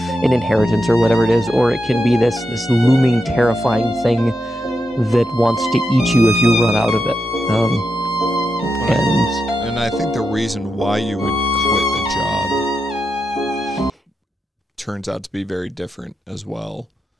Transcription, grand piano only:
0.00 0.54 F2 soft
0.08 0.52 C4 soft
0.08 0.53 C5 soft
0.56 1.01 A#1 soft
1.02 1.88 C#4 soft
1.02 1.88 A#4 soft
1.92 2.78 C#4 soft
1.92 2.78 A#4 soft
2.82 3.23 C#4 soft
2.82 3.23 A#4 soft
3.27 3.70 A1 soft
3.72 4.60 C4 soft
3.72 4.60 F4 soft
3.72 4.60 C5 soft
4.63 5.52 C4 soft
4.63 5.52 F4 soft
4.63 5.53 C5 soft
5.56 5.96 C4 soft
5.56 5.96 F4 soft
5.56 5.96 C5 soft
5.99 6.42 A#1 soft
6.44 7.29 C#4 soft
6.44 7.29 F4 soft
6.44 7.29 A#4 soft
7.33 8.15 C#4 soft
7.33 8.16 F4 soft
7.33 8.16 A#4 soft
8.20 8.59 C#4 soft
8.20 8.59 F4 soft
8.20 8.59 A#4 soft
8.62 9.04 C#2 soft
9.05 9.88 C#4 soft
9.05 9.88 F4 soft
9.05 9.88 A#4 soft
9.92 10.75 C#4 soft
9.92 10.75 F4 soft
9.92 10.75 A#4 soft
10.79 11.18 C#4 soft
10.79 11.18 F4 soft
10.79 11.18 A#4 soft
11.21 11.63 C#2 soft
11.64 12.45 C#4 soft
11.64 12.45 F4 soft
11.64 12.45 G#4 soft
12.50 13.31 C#4 soft
12.50 13.32 F4 soft
12.50 13.32 G#4 soft
13.36 13.74 C#4 soft
13.36 13.74 F4 soft
13.36 13.75 G#4 soft
13.77 13.90 C2 medium

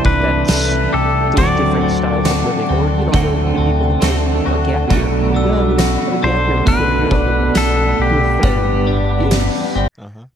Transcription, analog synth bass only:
0.05 0.44 C2 loud
0.49 0.88 C2 loud
0.94 1.32 C2 medium
1.37 2.43 D2 medium
2.70 3.08 D2 medium
3.14 3.53 D2 medium
3.58 3.97 D2 loud
4.02 4.41 D2 loud
4.46 4.85 D2 loud
4.91 5.97 B1 medium
6.23 6.61 B1 medium
6.67 7.05 B1 loud
7.11 7.50 B1 loud
7.55 7.94 B1 loud
7.99 8.38 B1 loud
8.43 9.49 G1 loud
9.75 9.88 G1 medium

